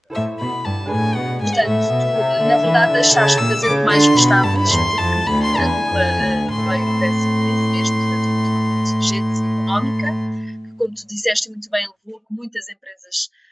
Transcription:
0.10 lute E4 A4 C5
0.14 lute A2, cello A2, violin E5
0.40 lute B2, cello B2, violin B5
0.65 lute G2, cello G2, violin A5
0.86 lute D4 G#4 B4
0.90 lute A2, cello A2, violin G#5
1.15 lute B2, cello B2, violin F#5
1.40 lute G#2, cello G#2, violin G#5
1.53 violin F#5
1.60 lute E4 A4 C5
1.64 lute A2, cello A2, violin E5
1.89 lute B2, cello B2
2.15 lute C3, cello C3
2.40 cello D3, lute D3
2.64 lute E3, cello E3
2.89 lute D3, cello D3
3.10 lute E4 G4 A4, violin A5
3.14 lute C#3, cello C#3
3.38 lute A#2, cello A#2, violin E6
3.63 lute C#3, cello C#3, violin D6
3.85 lute D4 F4 A4
3.90 lute D3, cello D3, violin C6
4.16 lute B2, cello B2, violin B5
4.43 lute G2, cello G2, violin A5
4.58 violin B5
4.65 lute C4 E4 A4
4.70 lute E2, cello E2, violin C6
4.98 lute F2, cello F2, violin A5
5.27 lute D2, cello D2, violin B5
5.43 violin C6
5.53 lute D4 E4 B4
5.57 lute E2, cello E2, violin G#5
5.87 lute F2, cello F2
6.20 lute D2, cello D2
6.51 lute A2, cello A2, violin C6
6.58 lute A3
6.66 lute C4
6.73 lute E4
6.80 lute C5
6.87 lute E5

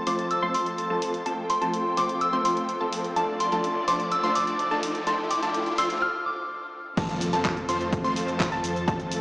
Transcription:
Already playing: string section F4 A4 C5 A5, riser
0.07 detuned saw bass F2, supersaw synth F3 A3 C4 F4 C5, synth pluck C6, synth bell D6, open hi-hat
0.19 closed hi-hat
0.31 synth bell E6, closed hi-hat
0.43 detuned saw bass F2, supersaw synth F3 A3 C4 F4 C5, synth pluck C6
0.54 synth bell C6, open hi-hat
0.66 closed hi-hat
0.78 closed hi-hat
0.90 detuned saw bass F2, supersaw synth F3 A3 C4 F4 A4, synth pluck A5
1.02 open hi-hat
1.14 closed hi-hat
1.26 detuned saw bass F2, supersaw synth F3 A3 C4 F4 A4, string section G5, synth pluck A5, synth bell A5, closed hi-hat
1.50 synth bell C6, open hi-hat
1.62 detuned saw bass F2, supersaw synth F3 A3 C4 F4 A4, synth pluck A5, closed hi-hat
1.74 closed hi-hat
1.97 detuned saw bass F2, supersaw synth F3 A3 C4 F4 C5, synth pluck C6, synth bell D6, open hi-hat
2.09 closed hi-hat
2.21 synth bell E6, closed hi-hat
2.33 detuned saw bass F2, supersaw synth F3 A3 C4 F4 C5, synth pluck C6
2.45 synth bell C6, open hi-hat
2.57 closed hi-hat
2.69 closed hi-hat
2.81 detuned saw bass F2, supersaw synth F3 A3 C4 F4 A4, synth pluck A5
2.93 open hi-hat
3.04 closed hi-hat
3.16 detuned saw bass D2, supersaw synth F3 A3 D4 F4 A4, string section D5 A5, synth pluck A5, synth bell A5, closed hi-hat
3.40 synth bell C6, open hi-hat
3.52 detuned saw bass D2, supersaw synth F3 A3 D4 F4 A4, synth pluck A5, closed hi-hat
3.64 closed hi-hat
3.88 detuned saw bass D2, supersaw synth F3 A3 D4 F4 C5, synth pluck C6, synth bell D6, open hi-hat
4.00 closed hi-hat
4.12 synth bell E6, closed hi-hat
4.23 detuned saw bass D2, supersaw synth F3 A3 D4 F4 C5, synth pluck C6
4.35 synth bell D6, open hi-hat
4.47 closed hi-hat
4.59 closed hi-hat
4.71 detuned saw bass D2, supersaw synth F3 A3 D4 F4 A4, synth pluck A5
4.83 open hi-hat
4.95 closed hi-hat
5.07 detuned saw bass D2, supersaw synth F3 A3 D4 F4 A4, string section G5, synth pluck A5, synth bell C6, closed hi-hat
5.31 synth bell D6, open hi-hat
5.42 detuned saw bass D2, supersaw synth F3 A3 D4 F4 A4, synth pluck A5, closed hi-hat
5.54 closed hi-hat
5.66 closed hi-hat
5.78 detuned saw bass D2, supersaw synth F3 A3 D4 F4 C5, synth pluck C6, synth bell E6, open hi-hat
5.90 open hi-hat
6.02 synth bell F6
6.26 synth bell D6
6.97 detuned saw bass F2, supersaw synth F3 A3 C4 F4 A4, string section F4 A4 C5 A5, synth pluck A5, kick, closed hi-hat, crash, impact, shaker
7.09 closed hi-hat, shaker
7.21 open hi-hat, shaker
7.33 detuned saw bass F2, supersaw synth F3 A3 C4 F4 A4, synth pluck A5, closed hi-hat, shaker
7.45 kick, clap, closed hi-hat, shaker
7.57 closed hi-hat, shaker
7.69 detuned saw bass F2, supersaw synth F3 A3 C4 F4 C5, synth pluck C6, open hi-hat, shaker
7.81 closed hi-hat, shaker
7.93 kick, closed hi-hat, shaker
8.04 detuned saw bass F2, supersaw synth F3 A3 C4 F4 C5, synth pluck C6, closed hi-hat, shaker
8.16 open hi-hat, shaker
8.28 closed hi-hat, shaker
8.40 kick, clap, closed hi-hat, shaker
8.52 detuned saw bass F2, supersaw synth F3 A3 C4 F4 A4, synth pluck A5, closed hi-hat
8.64 open hi-hat, shaker
8.76 shaker
8.88 detuned saw bass F2, supersaw synth F3 A3 C4 F4 A4, synth pluck A5, kick, closed hi-hat, shaker
9.00 closed hi-hat, shaker
9.12 open hi-hat, shaker

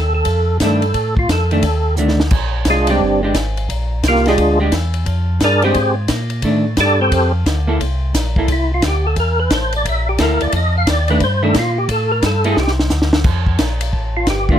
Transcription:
Already playing: tonewheel organ D#2 A4
0.15 tonewheel organ A4
0.25 tonewheel organ F2, kick, ride
0.60 tonewheel organ G2, hollow-body jazz guitar D#3 A3 D4, kick, snare, hi-hat pedal, ride
0.64 tonewheel organ A4
0.82 ride
0.94 tonewheel organ A2, kick, ride
1.17 tonewheel organ F4, kick
1.29 tonewheel organ F2 A4, kick, snare, hi-hat pedal, ride
1.51 hollow-body jazz guitar D#3 A3 D4, tonewheel organ A4, ride
1.63 tonewheel organ D#2, kick, ride
1.97 tonewheel organ D2, hollow-body jazz guitar D#3 A3 D4, hi-hat pedal
2.08 snare
2.20 snare
2.31 tonewheel organ A#1, kick, crash
2.65 tonewheel organ C2, kick, snare, hi-hat pedal, ride
2.70 tonewheel organ G#3 D4 F4 G#4
2.87 tonewheel organ G3 C4 D4 G4, hollow-body jazz guitar G#3 D4 G4, ride
3.00 tonewheel organ G1, kick
3.23 hollow-body jazz guitar G#3 D4 G4
3.34 tonewheel organ G#1, kick, snare, hi-hat pedal, ride
3.57 ride
3.69 tonewheel organ A#1, kick, ride
4.03 tonewheel organ C2, kick, snare, hi-hat pedal, ride
4.08 tonewheel organ A#3 F4 G4 A#4
4.15 snare
4.26 hollow-body jazz guitar G#3 D4 G4, tonewheel organ G#3 D4 F4 G#4, snare, ride
4.38 tonewheel organ D2, kick, ride
4.60 hollow-body jazz guitar G#3 D4 G4
4.72 tonewheel organ E2, kick, snare, hi-hat pedal, ride
4.94 ride
5.06 tonewheel organ F2, kick, ride
5.40 tonewheel organ G2 A#4 D5, kick, snare, hi-hat pedal, ride
5.44 tonewheel organ D4 G#4
5.62 hollow-body jazz guitar G#3 D4 G4, tonewheel organ C4 G4 G#4 C5, ride
5.74 tonewheel organ G#2, kick, ride
6.08 tonewheel organ A#2, kick, snare, hi-hat pedal, ride
6.30 ride
6.42 tonewheel organ A2, hollow-body jazz guitar D#3 A3 D4, kick, ride
6.77 tonewheel organ G2 D4 G4 A4 D5, kick, snare, hi-hat pedal, ride
7.01 tonewheel organ C4 G4 A4 C5
7.12 tonewheel organ F2, kick, ride
7.46 tonewheel organ D2, kick, snare, hi-hat pedal, ride
7.67 hollow-body jazz guitar A#3 E4 A4
7.80 tonewheel organ C2, kick, ride
8.14 tonewheel organ A#1, kick, snare, hi-hat pedal, ride
8.36 hollow-body jazz guitar A#3 E4 A4, kick
8.48 tonewheel organ C2, kick, ride
8.52 tonewheel organ E4
8.74 tonewheel organ F4
8.82 tonewheel organ D2, kick, snare, hi-hat pedal, ride
8.88 tonewheel organ G4
9.07 tonewheel organ A4
9.16 tonewheel organ E2 A#4, kick, ride
9.40 tonewheel organ B4
9.50 tonewheel organ A1, kick, snare, hi-hat pedal, ride
9.55 tonewheel organ C5
9.73 tonewheel organ D5, ride
9.85 tonewheel organ A#1 E5, kick, ride
10.09 tonewheel organ G4
10.18 tonewheel organ D2 A#4, hollow-body jazz guitar A#3 E4 A4, kick, snare, hi-hat pedal, ride
10.41 tonewheel organ D2 D5, ride
10.52 tonewheel organ F2, kick, ride
10.56 tonewheel organ D#5
10.78 tonewheel organ F5
10.87 tonewheel organ D#2 D5, kick, snare, hi-hat pedal, ride
11.08 hollow-body jazz guitar D#3 A3 D4, tonewheel organ B4, ride
11.20 tonewheel organ G2 C5, kick, ride
11.43 hollow-body jazz guitar D#3 A3 D4, tonewheel organ A4
11.54 tonewheel organ A#2, kick, snare, hi-hat pedal, ride
11.59 tonewheel organ F4
11.78 tonewheel organ G4
11.89 tonewheel organ A2 A4, kick, ride
12.12 tonewheel organ A#4
12.23 tonewheel organ G2 A4, kick, snare, hi-hat pedal, ride
12.44 hollow-body jazz guitar A#3 E4 A4, tonewheel organ G#4, ride
12.57 tonewheel organ C2 G4, snare
12.68 snare
12.79 snare
12.90 tonewheel organ D2, snare, hi-hat pedal
13.02 snare
13.13 snare
13.24 tonewheel organ F2, kick, crash
13.46 kick
13.58 tonewheel organ A#1, kick, snare, hi-hat pedal, ride
13.81 ride
13.93 tonewheel organ A1, kick
14.17 tonewheel organ F4
14.27 tonewheel organ G1 G4, kick, snare, hi-hat pedal, ride
14.49 hollow-body jazz guitar D#3 A3 D4, tonewheel organ F4, kick

